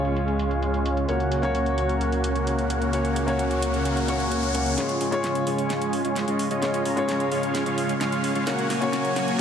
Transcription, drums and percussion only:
0.05 closed hi-hat soft
0.16 closed hi-hat medium
0.28 closed hi-hat soft
0.39 closed hi-hat medium
0.51 closed hi-hat soft
0.62 closed hi-hat medium
0.74 closed hi-hat soft
0.86 closed hi-hat medium
0.97 closed hi-hat soft
1.09 closed hi-hat medium
1.20 closed hi-hat soft
1.32 closed hi-hat medium
1.43 closed hi-hat soft
1.55 closed hi-hat medium
1.66 closed hi-hat soft
1.78 closed hi-hat medium
1.89 closed hi-hat soft
2.01 closed hi-hat medium
2.12 closed hi-hat soft
2.24 closed hi-hat medium
2.36 closed hi-hat soft
2.47 closed hi-hat medium
2.59 closed hi-hat soft
2.70 closed hi-hat medium
2.82 closed hi-hat soft
2.93 closed hi-hat medium
3.05 closed hi-hat soft
3.16 closed hi-hat medium
3.28 closed hi-hat soft
3.39 closed hi-hat medium
3.51 closed hi-hat soft
3.62 closed hi-hat medium
3.74 closed hi-hat soft
3.85 closed hi-hat medium
3.97 closed hi-hat soft
4.08 closed hi-hat medium
4.20 closed hi-hat soft
4.31 closed hi-hat medium
4.43 closed hi-hat soft
4.55 closed hi-hat medium
4.66 closed hi-hat soft
4.78 snare soft
4.78 closed hi-hat medium
4.89 closed hi-hat soft
5.01 open hi-hat loud
5.12 closed hi-hat soft
5.24 snare soft
5.24 closed hi-hat medium
5.35 closed hi-hat soft
5.47 open hi-hat loud
5.58 closed hi-hat soft
5.70 snare soft
5.70 closed hi-hat medium
5.82 closed hi-hat soft
5.93 open hi-hat loud
6.05 closed hi-hat soft
6.16 snare medium
6.16 closed hi-hat medium
6.28 closed hi-hat soft
6.39 open hi-hat loud
6.51 closed hi-hat soft
6.62 snare medium
6.62 closed hi-hat medium
6.74 closed hi-hat soft
6.85 open hi-hat loud
6.97 closed hi-hat soft
7.09 snare medium
7.09 closed hi-hat medium
7.20 closed hi-hat soft
7.32 open hi-hat loud
7.43 closed hi-hat soft
7.55 snare medium
7.55 closed hi-hat medium
7.66 closed hi-hat soft
7.78 open hi-hat loud
7.89 closed hi-hat soft
8.01 snare medium
8.01 closed hi-hat medium
8.12 closed hi-hat soft
8.24 open hi-hat loud
8.35 closed hi-hat soft
8.47 snare medium
8.47 closed hi-hat medium
8.59 closed hi-hat soft
8.70 snare medium
8.70 open hi-hat loud
8.82 closed hi-hat soft
8.93 snare medium
8.93 closed hi-hat medium
9.05 closed hi-hat soft
9.16 snare medium
9.16 open hi-hat loud
9.28 closed hi-hat soft

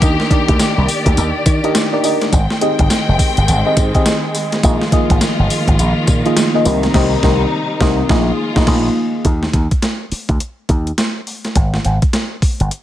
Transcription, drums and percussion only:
0.02 kick loud
0.02 closed hi-hat medium
0.02 tambourine medium
0.20 snare medium
0.31 kick medium
0.31 closed hi-hat medium
0.48 kick medium
0.48 closed hi-hat medium
0.59 snare loud
0.59 closed hi-hat medium
0.59 tambourine medium
0.88 open hi-hat medium
0.88 tambourine medium
1.06 kick medium
1.06 closed hi-hat medium
1.17 closed hi-hat medium
1.17 tambourine medium
1.46 kick medium
1.46 closed hi-hat medium
1.46 tambourine medium
1.64 closed hi-hat soft
1.75 snare loud
1.75 closed hi-hat medium
1.75 tambourine medium
2.04 open hi-hat medium
2.04 tambourine medium
2.21 snare medium
2.21 closed hi-hat soft
2.33 kick loud
2.33 closed hi-hat medium
2.33 tambourine medium
2.50 snare medium
2.61 closed hi-hat medium
2.79 kick medium
2.79 closed hi-hat medium
2.90 snare loud
2.90 closed hi-hat medium
2.90 tambourine medium
3.19 kick medium
3.19 open hi-hat medium
3.19 tambourine medium
3.37 closed hi-hat medium
3.48 closed hi-hat medium
3.48 tambourine medium
3.77 kick loud
3.77 closed hi-hat medium
3.77 tambourine medium
3.95 kick medium
3.95 closed hi-hat soft
4.06 snare loud
4.06 closed hi-hat medium
4.06 tambourine medium
4.35 open hi-hat medium
4.35 tambourine medium
4.52 snare medium
4.52 closed hi-hat medium
4.63 kick loud
4.63 closed hi-hat medium
4.63 tambourine medium
4.82 snare medium
4.92 kick loud
4.92 closed hi-hat medium
5.10 kick medium
5.10 closed hi-hat medium
5.21 snare loud
5.21 closed hi-hat medium
5.21 tambourine medium
5.50 open hi-hat medium
5.50 tambourine medium
5.68 kick loud
5.68 closed hi-hat medium
5.79 closed hi-hat medium
5.79 tambourine medium
6.07 kick loud
6.07 closed hi-hat medium
6.07 tambourine medium
6.26 closed hi-hat soft
6.37 snare loud
6.37 closed hi-hat medium
6.37 tambourine medium
6.65 open hi-hat medium
6.65 tambourine medium
6.83 snare medium
6.83 closed hi-hat soft
6.94 kick loud
6.94 snare loud
6.94 crash medium
7.23 kick loud
7.23 snare loud
7.81 kick loud
7.81 snare loud
8.09 kick loud
8.09 snare loud
8.56 kick loud
8.56 snare loud
8.67 kick loud
8.67 snare loud
8.67 crash medium
9.25 kick loud
9.25 closed hi-hat medium
9.43 snare medium
9.53 kick medium
9.53 closed hi-hat medium
9.71 kick medium
9.71 closed hi-hat medium
9.82 snare medium
9.82 closed hi-hat medium
10.12 open hi-hat medium
10.29 kick medium
10.29 closed hi-hat medium
10.40 closed hi-hat medium
10.69 kick loud
10.69 closed hi-hat medium
10.87 closed hi-hat soft
10.98 snare loud
10.98 closed hi-hat medium
11.27 open hi-hat medium
11.45 snare medium
11.45 closed hi-hat soft
11.55 kick loud
11.55 closed hi-hat medium
11.74 snare medium
11.85 closed hi-hat medium
12.02 kick medium
12.02 closed hi-hat medium
12.13 snare medium
12.13 closed hi-hat medium
12.42 kick medium
12.42 open hi-hat medium
12.60 closed hi-hat medium
12.71 closed hi-hat medium

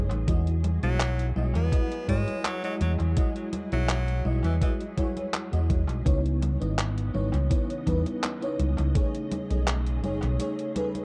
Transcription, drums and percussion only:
0.11 closed hi-hat soft
0.11 high conga soft
0.28 kick loud
0.28 closed hi-hat medium
0.28 high conga soft
0.47 closed hi-hat soft
0.64 closed hi-hat medium
0.64 high conga medium
0.83 closed hi-hat soft
0.83 high conga soft
1.00 clap loud
1.00 closed hi-hat medium
1.00 high conga soft
1.19 closed hi-hat soft
1.36 high conga medium
1.55 closed hi-hat soft
1.55 high conga soft
1.72 kick loud
1.72 closed hi-hat medium
1.72 high conga soft
1.92 closed hi-hat soft
2.08 kick medium
2.08 closed hi-hat medium
2.08 high conga medium
2.28 closed hi-hat soft
2.28 high conga soft
2.45 clap loud
2.45 closed hi-hat medium
2.45 high conga soft
2.64 closed hi-hat soft
2.81 closed hi-hat medium
2.81 high conga medium
3.00 closed hi-hat soft
3.00 high conga soft
3.17 kick loud
3.17 closed hi-hat medium
3.17 high conga soft
3.36 closed hi-hat soft
3.53 closed hi-hat medium
3.53 high conga medium
3.72 closed hi-hat soft
3.72 high conga soft
3.89 clap loud
3.89 closed hi-hat medium
3.89 high conga soft
4.08 closed hi-hat soft
4.25 high conga medium
4.44 closed hi-hat soft
4.44 high conga soft
4.61 kick loud
4.61 closed hi-hat medium
4.61 high conga soft
4.81 closed hi-hat soft
4.98 kick medium
4.98 closed hi-hat medium
4.98 high conga medium
5.17 closed hi-hat soft
5.17 high conga soft
5.34 clap loud
5.34 closed hi-hat medium
5.34 high conga soft
5.53 closed hi-hat soft
5.70 kick loud
5.70 closed hi-hat medium
5.70 high conga medium
5.89 closed hi-hat soft
5.89 high conga soft
6.06 kick loud
6.06 closed hi-hat medium
6.06 high conga soft
6.26 closed hi-hat soft
6.42 closed hi-hat medium
6.42 high conga medium
6.62 closed hi-hat soft
6.62 high conga soft
6.79 clap loud
6.79 closed hi-hat medium
6.79 high conga soft
6.98 closed hi-hat soft
7.15 high conga medium
7.34 closed hi-hat soft
7.34 high conga soft
7.51 kick loud
7.51 closed hi-hat medium
7.51 high conga soft
7.70 closed hi-hat soft
7.87 kick medium
7.87 closed hi-hat medium
7.87 high conga medium
8.06 closed hi-hat soft
8.06 high conga soft
8.23 clap loud
8.23 closed hi-hat medium
8.23 high conga soft
8.42 closed hi-hat soft
8.60 closed hi-hat medium
8.60 high conga medium
8.78 closed hi-hat soft
8.78 high conga soft
8.95 kick loud
8.95 closed hi-hat medium
8.95 high conga soft
9.15 closed hi-hat soft
9.32 closed hi-hat medium
9.32 high conga medium
9.51 closed hi-hat soft
9.51 high conga soft
9.67 clap loud
9.67 closed hi-hat loud
9.67 high conga soft
9.87 closed hi-hat soft
10.04 closed hi-hat soft
10.04 high conga medium
10.23 closed hi-hat soft
10.23 high conga soft
10.40 closed hi-hat medium
10.40 high conga soft
10.59 closed hi-hat soft
10.76 closed hi-hat medium
10.76 high conga medium
10.95 closed hi-hat soft
10.95 high conga soft

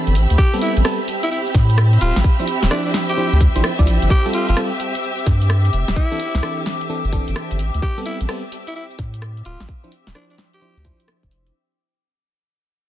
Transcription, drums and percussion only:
0.07 closed hi-hat medium
0.07 shaker soft
0.15 open hi-hat loud
0.15 shaker medium
0.30 closed hi-hat medium
0.30 shaker soft
0.38 kick loud
0.38 shaker soft
0.54 shaker soft
0.62 open hi-hat loud
0.62 shaker medium
0.77 closed hi-hat medium
0.77 shaker soft
0.85 cross-stick loud
0.85 shaker soft
1.08 open hi-hat loud
1.08 shaker medium
1.23 closed hi-hat medium
1.23 shaker soft
1.31 shaker soft
1.46 shaker soft
1.55 kick loud
1.55 snare soft
1.55 open hi-hat loud
1.55 shaker medium
1.70 closed hi-hat medium
1.70 shaker soft
1.78 cross-stick loud
1.78 shaker soft
1.93 closed hi-hat medium
1.93 shaker soft
2.01 open hi-hat loud
2.01 shaker medium
2.16 snare medium
2.16 closed hi-hat medium
2.16 shaker soft
2.24 kick loud
2.24 shaker soft
2.40 shaker soft
2.48 open hi-hat loud
2.48 shaker medium
2.63 snare medium
2.63 closed hi-hat medium
2.63 shaker soft
2.71 cross-stick loud
2.71 shaker soft
2.94 snare medium
2.94 open hi-hat loud
2.94 shaker medium
3.09 closed hi-hat medium
3.09 shaker soft
3.17 shaker soft
3.33 shaker soft
3.41 kick loud
3.41 open hi-hat loud
3.41 shaker medium
3.56 closed hi-hat medium
3.56 shaker soft
3.64 cross-stick loud
3.64 shaker soft
3.79 kick medium
3.79 closed hi-hat medium
3.79 shaker soft
3.87 open hi-hat loud
3.87 shaker medium
4.02 closed hi-hat medium
4.02 shaker soft
4.10 kick loud
4.10 shaker soft
4.25 shaker soft
4.34 open hi-hat loud
4.34 shaker medium
4.49 closed hi-hat medium
4.49 shaker soft
4.57 cross-stick loud
4.57 shaker soft
4.80 open hi-hat loud
4.80 shaker medium
4.95 closed hi-hat medium
4.95 shaker soft
5.03 shaker soft
5.18 shaker soft
5.27 kick loud
5.27 snare soft
5.27 open hi-hat loud
5.27 shaker medium
5.42 closed hi-hat medium
5.42 shaker soft
5.50 cross-stick loud
5.50 shaker soft
5.65 closed hi-hat medium
5.65 shaker soft
5.73 open hi-hat loud
5.73 shaker medium
5.88 snare medium
5.88 closed hi-hat medium
5.88 shaker soft
5.96 kick loud
5.96 shaker soft
6.12 shaker soft
6.20 open hi-hat loud
6.20 shaker medium
6.35 snare medium
6.35 closed hi-hat medium
6.35 shaker soft
6.43 cross-stick loud
6.43 shaker soft
6.66 snare medium
6.66 open hi-hat loud
6.66 shaker medium
6.81 closed hi-hat medium
6.81 shaker soft
6.89 shaker soft
7.05 shaker soft
7.13 kick loud
7.13 open hi-hat loud
7.13 shaker medium
7.28 closed hi-hat medium
7.28 shaker soft
7.36 cross-stick loud
7.36 shaker soft
7.51 closed hi-hat medium
7.51 shaker soft
7.59 open hi-hat loud
7.59 shaker medium
7.74 closed hi-hat medium
7.74 shaker soft
7.82 kick loud
7.82 shaker soft
7.98 shaker soft
8.06 open hi-hat loud
8.06 shaker medium
8.21 closed hi-hat medium
8.21 shaker soft
8.29 cross-stick loud
8.29 shaker soft
8.52 open hi-hat loud
8.52 shaker medium
8.67 closed hi-hat medium
8.67 shaker soft
8.75 shaker soft
8.91 shaker soft
8.99 kick loud
8.99 snare soft
8.99 open hi-hat loud
8.99 shaker medium
9.14 closed hi-hat medium
9.14 shaker soft
9.22 cross-stick loud
9.22 shaker soft
9.37 closed hi-hat medium
9.37 shaker soft
9.45 open hi-hat loud
9.45 shaker medium
9.60 snare medium
9.60 closed hi-hat medium
9.60 shaker soft
9.69 kick loud
9.69 shaker soft
9.84 shaker soft
9.92 open hi-hat loud
9.92 shaker medium
10.07 snare medium
10.07 closed hi-hat medium
10.07 shaker soft
10.15 cross-stick loud
10.15 shaker soft
10.30 closed hi-hat soft
10.30 shaker soft
10.38 snare medium
10.38 open hi-hat loud
10.38 shaker medium
10.53 closed hi-hat medium
10.53 shaker soft
10.62 shaker soft
10.77 shaker soft
10.85 kick loud
10.85 open hi-hat loud
10.85 shaker medium
11.00 closed hi-hat medium
11.00 shaker soft
11.08 cross-stick loud
11.08 shaker soft
11.23 kick medium
11.23 closed hi-hat medium
11.23 shaker soft
11.31 open hi-hat loud
11.31 shaker medium
11.47 closed hi-hat medium
11.47 shaker soft

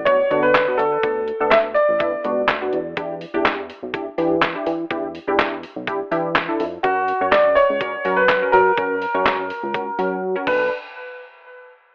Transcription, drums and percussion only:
0.07 kick loud
0.07 closed hi-hat medium
0.31 closed hi-hat soft
0.54 kick loud
0.54 snare medium
0.54 clap loud
0.54 closed hi-hat medium
0.79 closed hi-hat medium
1.03 kick loud
1.03 closed hi-hat medium
1.28 closed hi-hat medium
1.51 kick loud
1.51 snare medium
1.51 clap loud
1.51 closed hi-hat medium
1.76 closed hi-hat soft
2.00 kick loud
2.00 closed hi-hat medium
2.24 closed hi-hat soft
2.48 kick loud
2.48 snare medium
2.48 clap loud
2.48 closed hi-hat medium
2.73 closed hi-hat medium
2.97 kick loud
2.97 closed hi-hat medium
3.21 open hi-hat medium
3.45 kick loud
3.45 snare loud
3.45 clap loud
3.45 closed hi-hat medium
3.70 open hi-hat medium
3.94 kick loud
3.94 closed hi-hat medium
4.18 open hi-hat medium
4.42 kick loud
4.42 snare medium
4.42 clap loud
4.42 closed hi-hat medium
4.66 open hi-hat medium
4.91 kick loud
4.91 closed hi-hat medium
5.15 open hi-hat medium
5.39 kick loud
5.39 snare loud
5.39 clap loud
5.39 closed hi-hat medium
5.63 open hi-hat medium
5.87 kick loud
5.87 closed hi-hat medium
6.12 open hi-hat medium
6.35 kick loud
6.35 snare medium
6.35 clap loud
6.35 closed hi-hat medium
6.60 open hi-hat medium
6.84 kick loud
6.84 closed hi-hat medium
7.08 open hi-hat medium
7.32 kick loud
7.32 snare loud
7.32 clap loud
7.32 closed hi-hat medium
7.57 open hi-hat medium
7.81 kick loud
7.81 closed hi-hat medium
8.05 open hi-hat medium
8.28 kick loud
8.28 snare medium
8.28 clap loud
8.28 closed hi-hat medium
8.53 open hi-hat medium
8.77 kick loud
8.77 closed hi-hat medium
9.02 open hi-hat medium
9.26 kick loud
9.26 snare loud
9.26 clap loud
9.26 closed hi-hat medium
9.50 open hi-hat medium
9.74 kick loud
9.74 closed hi-hat medium
9.99 open hi-hat medium
10.47 kick loud
10.47 crash medium

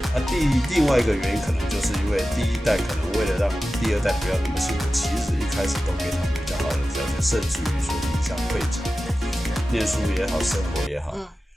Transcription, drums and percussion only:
0.04 kick loud
0.04 clap loud
0.04 shaker medium
0.18 shaker soft
0.28 open hi-hat loud
0.28 ride medium
0.41 shaker medium
0.52 kick loud
0.52 crash medium
0.52 shaker medium
0.64 finger snap medium
0.64 high conga medium
0.64 shaker soft
0.76 open hi-hat loud
0.76 ride medium
0.88 finger snap medium
0.88 low conga medium
0.88 shaker medium
1.00 kick loud
1.00 clap loud
1.00 high conga medium
1.00 shaker medium
1.12 high woodblock medium
1.12 shaker soft
1.23 kick medium
1.23 open hi-hat loud
1.23 ride medium
1.36 open hi-hat medium
1.36 high conga medium
1.36 shaker medium
1.47 kick loud
1.47 shaker medium
1.60 shaker soft
1.71 open hi-hat loud
1.71 ride medium
1.71 high conga medium
1.83 finger snap medium
1.83 shaker medium
1.95 kick loud
1.95 clap loud
1.95 shaker medium
2.07 high conga medium
2.07 high woodblock medium
2.07 shaker soft
2.19 open hi-hat loud
2.19 ride medium
2.31 shaker medium
2.43 kick loud
2.43 shaker medium
2.55 finger snap medium
2.55 high conga loud
2.55 shaker soft
2.66 open hi-hat loud
2.66 ride medium
2.78 finger snap medium
2.78 low conga medium
2.78 shaker medium
2.90 kick loud
2.90 clap loud
2.90 high conga medium
2.90 shaker medium
3.03 high woodblock medium
3.03 shaker soft
3.14 open hi-hat loud
3.14 ride medium
3.26 high conga medium
3.26 shaker medium
3.38 kick loud
3.38 shaker medium
3.50 shaker soft
3.62 open hi-hat loud
3.62 ride medium
3.62 high conga medium
3.74 finger snap medium
3.74 shaker medium
3.85 kick loud
3.85 clap loud
3.85 shaker medium
3.97 high conga loud
3.97 shaker soft
4.09 open hi-hat loud
4.09 ride medium
4.21 open hi-hat medium
4.21 low conga loud
4.21 high woodblock medium
4.21 shaker medium
4.33 kick loud
4.33 shaker medium
4.45 finger snap medium
4.45 high conga medium
4.45 shaker soft
4.57 open hi-hat loud
4.57 ride medium
4.69 finger snap medium
4.69 low conga medium
4.69 shaker medium
4.80 kick loud
4.80 clap loud
4.80 high conga medium
4.80 shaker medium
4.93 high woodblock medium
4.93 shaker soft
5.04 kick medium
5.04 open hi-hat loud
5.04 ride medium
5.16 open hi-hat medium
5.16 high conga medium
5.16 shaker medium
5.27 kick loud
5.27 shaker medium
5.40 shaker soft
5.52 open hi-hat loud
5.52 ride medium
5.52 high conga medium
5.64 finger snap medium
5.64 shaker medium
5.76 kick loud
5.76 clap loud
5.76 shaker medium
5.88 high conga loud
5.88 high woodblock medium
5.88 shaker soft
6.00 open hi-hat loud
6.00 ride medium
6.12 shaker medium
6.24 kick loud
6.24 shaker medium
6.35 finger snap medium
6.35 high conga medium
6.35 shaker soft
6.47 open hi-hat loud
6.47 ride medium
6.60 finger snap medium
6.60 low conga loud
6.60 shaker medium
6.71 kick loud
6.71 clap loud
6.71 high conga medium
6.71 shaker medium
6.83 high woodblock medium
6.83 shaker soft
6.95 open hi-hat loud
6.95 ride medium
7.08 high conga medium
7.08 shaker medium
7.19 kick loud
7.19 shaker medium
7.31 shaker soft
7.43 kick medium
7.43 open hi-hat loud
7.43 ride medium
7.43 high conga medium
7.55 finger snap medium
7.55 shaker medium
7.66 kick loud
7.66 clap loud
7.66 shaker medium
7.79 high conga medium
7.79 shaker soft
7.90 open hi-hat loud
7.90 ride medium
8.02 open hi-hat medium
8.02 low conga medium
8.02 high woodblock medium
8.02 shaker medium
8.14 kick loud
8.14 shaker medium
8.26 finger snap medium
8.26 high conga medium
8.26 shaker soft
8.38 open hi-hat loud
8.38 ride medium
8.50 finger snap medium
8.50 low conga medium
8.50 shaker medium
8.61 kick loud
8.61 clap loud
8.61 high conga medium
8.61 shaker medium
8.74 high woodblock medium
8.74 shaker soft
8.85 kick medium
8.85 open hi-hat loud
8.85 ride medium
8.98 open hi-hat medium
8.98 high conga medium
8.98 shaker medium
9.09 kick loud
9.09 shaker medium
9.21 shaker soft
9.33 open hi-hat loud
9.33 ride medium
9.33 high conga medium
9.45 finger snap medium
9.45 shaker medium
9.57 kick loud
9.57 clap loud
9.57 shaker medium
9.69 high conga medium
9.69 high woodblock medium
9.69 shaker soft
9.80 open hi-hat loud
9.80 ride medium
9.93 shaker medium
10.04 kick loud
10.04 shaker medium
10.16 finger snap medium
10.16 high conga medium
10.16 shaker soft
10.28 open hi-hat loud
10.28 ride medium
10.40 finger snap medium
10.40 low conga loud
10.40 shaker medium
10.51 kick loud
10.51 clap loud
10.51 high conga medium
10.51 shaker medium
10.64 high woodblock medium
10.64 shaker soft
10.76 open hi-hat loud
10.76 ride medium

